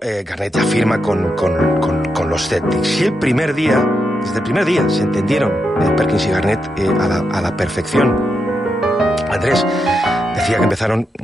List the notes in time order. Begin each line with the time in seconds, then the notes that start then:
0.54 G#2 D#3 B3 F#4
1.08 G#4
1.24 B4
1.41 C#5
1.58 D#2 D#3 C#4 F#4
2.63 G#2 D#3 B3
2.68 F#4
3.66 A#2 G#3
3.71 B3 D4
3.76 F#4
4.77 G#2 D#3 B3 F#4
5.31 C#5
5.46 B4
5.64 G#4
5.76 D#2 D#3
5.83 C#4
5.87 F#4
6.87 G#2 D#3 B3 F#4
7.93 A#2 G#3 B3 D4
7.98 F#4
8.47 B4
8.65 A#4
8.83 G#4 D5
8.99 D#2 D#5
9.51 F3 F#3 C#4 D#4 F5
9.86 G#5
10.04 A#1 F#5
10.39 F5
10.58 F3 F#3 C#4 D#4